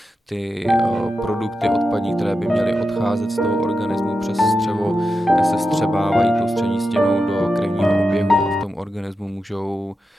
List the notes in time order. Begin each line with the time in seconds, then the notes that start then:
0.65 A#2 G5
1.18 A#3
1.62 A#3 D4 F5
2.08 F3
2.45 A#2
2.50 D#5
2.96 A#3
3.38 A#3 D#4 A#4
3.90 G3
4.39 A2 A5
4.86 F3
5.27 C4 D#4 G5
5.71 D#3
6.12 A#2 F5
6.56 A#3
6.96 A#3 D4 D5
7.39 F3
7.79 G2 D#5
8.30 G3 A#5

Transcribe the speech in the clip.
ty uh, produkty odpadní, které by měly odcházet z toho organismu přes střevo, tak se střebávají tou střevní stěnou do krevního oběhu a v tom organismu můžou